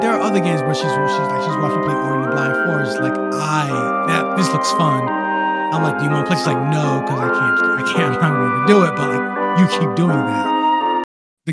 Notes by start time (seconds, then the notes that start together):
Already playing: C3 G3 F5 G#5
0.09 B3 D4 D#5 G5
0.45 D5
0.81 G3 D4 G5 B5
1.13 F5
1.49 C3 G3 D#4 D#5 C6
1.87 C4 G5
2.25 A#3 F6
2.61 G#3
2.97 G3 D#4 D#6
3.68 D#2 G3 C4 F5 D6
4.04 C4
4.38 C4 D#5 C6
4.73 G#3
5.07 G3 D#4 G5 A#5
5.75 F2 G#3 C4 F5 G#5
6.10 F2 G#3 C4 D#5
6.45 F2 G#3 C4 F5
6.82 F2 G#3 C4 D5
7.21 F2 G#3 C4 C5 F6
7.58 F2 G#3 C4
7.94 G2 G3 B3 B4 D#6
8.29 G2 G3 B3 D6
8.65 G2 G3 B3
9.01 G2 G3 B3
9.35 G2 G3 B3 D5 B5
9.71 G2 G3 B3
10.07 G#2 C4 D#4 F5 A#5
10.43 G#2 C4 D#4 D#5
10.80 F2 C4 F4 D5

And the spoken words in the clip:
there are other games where she's she's like she's watching me play Ori and the Blind Forest. Like I that this looks fun. I'm like, do you want to play? She's like, no, because I can't. I can't. I'm not gonna be able to do it. But like, you keep doing that. The